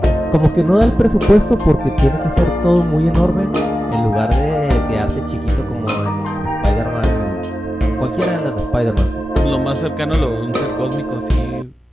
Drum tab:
HH |xxxxxx|xxxxxx|xxxxxx|xxxxxx|
SD |---r--|---r--|---r--|---r--|
BD |o-o--o|o-o--o|o-o--o|o-o--o|

HH |xxxxxx|
SD |---r--|
BD |o-o--o|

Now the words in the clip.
Como que no da el presupuesto porque tiene que ser todo muy enorme en lugar de quedarte chiquito como en Spider-Man. Cualquiera de las de Spider-Man. Lo más cercano a un ser cósmico así